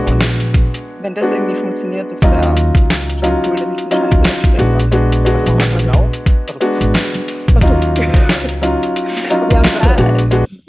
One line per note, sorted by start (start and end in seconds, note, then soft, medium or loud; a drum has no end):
0.00 1.12 G#3 loud
0.00 1.12 B3 medium
0.00 1.12 D4 medium
0.00 1.13 F#4 loud
0.07 0.65 A#1 medium
0.07 closed hi-hat medium
0.21 snare loud
0.21 closed hi-hat medium
0.40 closed hi-hat medium
0.54 kick medium
0.54 closed hi-hat medium
0.74 closed hi-hat medium
1.21 2.16 G#3 medium
1.21 2.16 B3 medium
1.21 2.16 D4 medium
1.21 2.16 F#4 loud
2.22 2.69 D#2 loud
2.22 3.17 F#3 medium
2.22 3.17 C#4 medium
2.22 3.17 D#4 medium
2.22 3.18 F4 loud
2.22 kick loud
2.22 closed hi-hat medium
2.43 closed hi-hat medium
2.57 closed hi-hat medium
2.75 3.34 C#2 medium
2.75 kick loud
2.75 closed hi-hat medium
2.90 snare loud
2.90 closed hi-hat medium
3.09 closed hi-hat medium
3.22 3.86 F#3 medium
3.22 3.86 C#4 medium
3.22 3.86 D#4 medium
3.22 3.86 F4 loud
3.22 closed hi-hat medium
3.44 closed hi-hat medium
3.57 closed hi-hat medium
3.78 closed hi-hat medium
3.91 4.58 F#3 medium
3.91 4.58 C#4 medium
3.91 4.59 D#4 medium
3.91 4.59 F4 loud
3.91 closed hi-hat medium
4.11 4.23 C#2 medium
4.11 kick medium
4.11 closed hi-hat medium
4.24 snare loud
4.24 closed hi-hat medium
4.44 kick loud
4.44 closed hi-hat medium
4.57 5.35 A#1 loud
4.57 4.80 G#3 medium
4.57 4.81 B3 medium
4.57 4.81 D4 medium
4.57 4.81 F#4 loud
4.57 closed hi-hat medium
4.79 closed hi-hat medium
4.91 5.23 G#3 loud
4.91 5.23 B3 medium
4.91 5.24 D4 medium
4.91 5.24 F#4 loud
4.91 closed hi-hat medium
5.12 closed hi-hat medium
5.25 6.51 G#3 loud
5.25 6.51 B3 medium
5.25 6.52 D4 medium
5.25 6.52 F#4 loud
5.25 closed hi-hat medium
5.46 6.05 A#1 medium
5.46 closed hi-hat medium
5.60 snare loud
5.60 closed hi-hat medium
5.79 closed hi-hat medium
5.93 kick medium
5.93 closed hi-hat medium
6.13 closed hi-hat medium
6.26 kick medium
6.26 closed hi-hat medium
6.48 closed hi-hat medium
6.60 7.55 G#3 medium
6.60 7.55 B3 medium
6.60 7.55 D4 medium
6.60 7.56 F#4 loud
6.60 closed hi-hat medium
6.81 6.93 G#1 medium
6.81 closed hi-hat medium
6.94 snare loud
6.94 closed hi-hat loud
7.14 closed hi-hat medium
7.28 closed hi-hat medium
7.48 7.60 A#1 medium
7.48 kick medium
7.48 closed hi-hat medium
7.61 8.08 D#2 loud
7.61 8.56 F#3 medium
7.61 8.56 C#4 medium
7.61 8.57 D#4 medium
7.61 8.57 F4 loud
7.61 kick loud
7.61 closed hi-hat medium
7.82 closed hi-hat medium
7.96 closed hi-hat medium
8.14 8.73 C#2 medium
8.14 kick loud
8.14 closed hi-hat medium
8.29 snare loud
8.29 closed hi-hat medium
8.49 closed hi-hat medium
8.61 9.25 F#3 medium
8.61 9.25 C#4 medium
8.61 9.25 D#4 medium
8.61 9.26 F4 loud
8.61 closed hi-hat medium
8.83 closed hi-hat medium
8.96 closed hi-hat medium
9.17 closed hi-hat medium
9.30 9.97 F#3 medium
9.30 9.98 C#4 medium
9.30 9.98 D#4 medium
9.30 9.98 F4 loud
9.30 closed hi-hat medium
9.50 9.63 C#2 medium
9.50 kick loud
9.50 closed hi-hat medium
9.64 snare loud
9.64 closed hi-hat medium
9.83 kick loud
9.83 closed hi-hat medium
9.97 10.46 A#1 loud
9.97 10.20 G#3 medium
9.97 10.20 B3 medium
9.97 10.20 D4 medium
9.97 10.20 F#4 loud
9.97 closed hi-hat medium
10.18 closed hi-hat medium
10.31 10.46 G#3 loud
10.31 10.46 B3 medium
10.31 10.46 D4 medium
10.31 10.46 F#4 loud
10.31 closed hi-hat medium